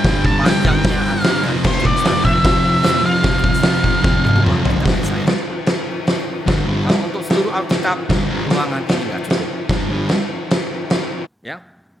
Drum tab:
CC |----------------|x---------------|----------------|x---x---x---x---|
HH |o---o---o---o---|----o---o---o---|o---o-----------|----------------|
SD |o---o---o---o---|o---o---o---o---|o---o---o-------|o---o---o---o---|
T1 |----------------|----------------|----------oo----|----------------|
T2 |----------------|----------------|------------o---|----------------|
FT |----------------|----------------|--------------oo|----------------|
BD |o-o---o-o-------|o-o---o-o-------|o-o---o-o-------|o---------------|

CC |x---x---x---x---|x---x---x---x---|x---x---x---x---|
HH |----------------|----------------|----------------|
SD |o---o---o---o---|o---o---o---o---|o---o---o---o---|
T1 |----------------|----------------|----------------|
T2 |----------------|----------------|----------------|
FT |----------------|----------------|----------------|
BD |o---------------|o---------------|o---------------|